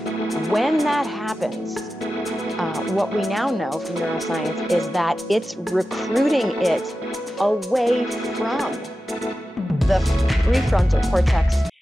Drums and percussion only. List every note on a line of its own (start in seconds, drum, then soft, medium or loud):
0.06 closed hi-hat medium
0.06 shaker soft
0.30 closed hi-hat medium
0.30 shaker medium
0.43 closed hi-hat soft
0.43 shaker soft
0.54 closed hi-hat medium
0.54 shaker soft
0.67 snare soft
0.78 closed hi-hat medium
0.78 shaker medium
0.92 closed hi-hat soft
0.92 shaker soft
1.03 closed hi-hat medium
1.03 shaker soft
1.28 closed hi-hat medium
1.28 shaker medium
1.41 shaker soft
1.52 closed hi-hat medium
1.52 shaker soft
1.76 cross-stick medium
1.76 closed hi-hat medium
1.76 shaker medium
1.90 shaker soft
2.01 closed hi-hat medium
2.01 shaker soft
2.25 snare soft
2.25 closed hi-hat medium
2.25 shaker medium
2.39 shaker soft
2.49 closed hi-hat medium
2.49 shaker soft
2.74 closed hi-hat medium
2.74 shaker medium
2.87 closed hi-hat soft
2.87 shaker soft
2.98 closed hi-hat medium
2.98 shaker soft
3.23 closed hi-hat medium
3.23 shaker medium
3.36 snare soft
3.36 shaker soft
3.47 closed hi-hat medium
3.47 shaker soft
3.72 closed hi-hat medium
3.72 shaker medium
3.85 snare soft
3.85 shaker soft
3.96 closed hi-hat medium
3.96 shaker soft
4.20 closed hi-hat medium
4.20 shaker medium
4.34 closed hi-hat soft
4.34 shaker soft
4.45 closed hi-hat medium
4.45 shaker soft
4.58 snare soft
4.69 closed hi-hat medium
4.69 shaker medium
4.83 closed hi-hat soft
4.83 shaker soft
4.94 closed hi-hat medium
4.94 shaker soft
5.18 closed hi-hat medium
5.18 shaker medium
5.32 shaker soft
5.42 closed hi-hat medium
5.42 shaker soft
5.67 cross-stick medium
5.67 closed hi-hat medium
5.67 shaker medium
5.80 shaker soft
5.91 closed hi-hat medium
5.91 shaker soft
6.15 snare soft
6.15 closed hi-hat medium
6.15 shaker medium
6.29 shaker soft
6.40 closed hi-hat medium
6.40 shaker soft
6.64 closed hi-hat medium
6.64 shaker medium
6.77 closed hi-hat soft
6.77 shaker soft
6.89 closed hi-hat medium
6.89 shaker soft
7.14 closed hi-hat medium
7.14 shaker medium
7.27 snare soft
7.27 shaker soft
7.37 closed hi-hat medium
7.37 shaker soft
7.62 closed hi-hat medium
7.62 shaker medium
7.75 snare soft
7.75 shaker soft
7.87 closed hi-hat medium
7.87 shaker soft
8.10 closed hi-hat medium
8.10 shaker medium
8.24 closed hi-hat soft
8.24 shaker soft
8.35 closed hi-hat medium
8.35 shaker soft
8.48 snare soft
8.59 cross-stick medium
8.59 closed hi-hat medium
8.59 shaker medium
8.72 closed hi-hat soft
8.72 shaker soft
8.84 closed hi-hat medium
8.84 shaker soft
9.08 closed hi-hat medium
9.08 shaker medium
9.22 shaker soft
9.57 high tom medium
9.70 mid tom medium
9.81 kick loud
9.81 closed hi-hat medium
9.81 crash loud
9.81 shaker soft
10.06 snare soft
10.06 closed hi-hat medium
10.06 open hi-hat loud
10.06 shaker medium
10.19 closed hi-hat medium
10.19 shaker soft
10.30 kick loud
10.30 snare loud
10.30 clap loud
10.30 closed hi-hat medium
10.30 shaker soft
10.43 closed hi-hat soft
10.53 clap medium
10.53 closed hi-hat medium
10.53 open hi-hat loud
10.53 low conga loud
10.53 shaker medium
10.67 kick medium
10.67 closed hi-hat medium
10.67 closed hi-hat soft
10.67 shaker soft
10.79 kick loud
10.79 closed hi-hat medium
10.79 shaker soft
10.92 closed hi-hat soft
11.03 closed hi-hat medium
11.03 open hi-hat loud
11.03 high conga medium
11.03 shaker medium
11.16 snare soft
11.16 closed hi-hat medium
11.16 shaker soft
11.28 kick loud
11.28 snare loud
11.28 clap loud
11.28 closed hi-hat medium
11.28 high conga medium
11.28 shaker soft
11.52 closed hi-hat medium
11.52 open hi-hat loud
11.52 shaker medium
11.65 snare soft
11.65 closed hi-hat medium
11.65 low conga medium
11.65 shaker soft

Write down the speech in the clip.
When that happens, uh, what we now know from neuroscience is that it's recruiting it away from the prefrontal cortex,